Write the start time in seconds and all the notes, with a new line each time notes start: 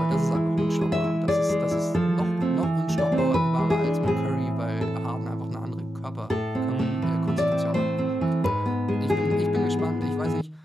Already playing: E3 B4
0.11 G#3
0.35 E4
0.57 G#3
0.81 G#4
0.92 E5
1.04 E4
1.28 G#4 D5
1.49 G#3
1.71 E4
1.95 F3 A4
2.19 A3
2.41 A3 C4
2.63 E3
2.89 A3
2.98 D5
3.12 A3 C4
3.18 C5
3.34 E3 B4
3.58 G#3
3.70 G#4
3.83 G#3 D4
4.03 A2 E3 C4
4.08 G#4
4.81 A4
6.30 A2 A4
6.55 C4
6.79 A3
7.02 E3
7.27 A3
7.38 D5
7.52 C4
7.74 A3 C5
7.99 C4
8.21 E3
8.44 G#2 B4
8.66 B3
8.88 G#3
9.10 E3 G#4
9.31 G#3
9.55 B3
9.79 G#3
10.01 B3
10.24 E3